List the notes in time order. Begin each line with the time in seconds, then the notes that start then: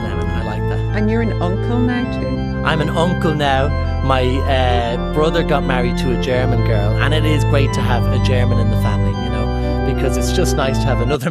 Already playing: E1 E2
0.09 G#4
0.24 G#5
0.40 A1 A2 A5
0.57 A4
0.72 A5
0.89 G5
1.06 A5
1.23 C5
1.38 A4
1.54 G4
1.71 A4
1.88 C2 C3 G5
2.03 E5
2.19 C5
2.36 G5
2.53 C5
2.69 B4
2.85 C5
3.02 G5
3.19 G4
3.36 E1 E2 G5
3.52 E5
3.69 C5
3.85 G5
4.00 C5
4.17 B4
4.33 C5
4.49 G5
4.65 G4
4.80 F1 F2 A5
4.96 D5
5.12 C5
5.29 D4 A5
5.45 C5
5.61 B4
5.78 C5
5.94 A5
6.09 A4
6.25 A1 A2 A5
6.41 F5
6.57 C5
6.71 A5
6.89 C5
7.05 B4
7.20 C5
7.36 A5
7.51 A4
7.66 G1 G2 B5
7.85 G5
7.99 D5
8.16 D4 B5
8.32 D5
8.49 C5
8.64 D5
8.81 B5
8.96 B4
9.13 B1 B2 G5
9.29 D5
9.44 G5
9.61 D4 D5
9.76 G4
9.94 F4
10.10 D5
10.25 G5
10.41 G4
10.57 A1 A2 E5
10.73 A5
10.89 C5
11.06 F1 F2 F5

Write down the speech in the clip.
them. And I like that. And you're an uncle now, too? I'm an uncle now. My uh, brother got married to a German girl, and it is great to have a German in the family, you know, because it's just nice to have another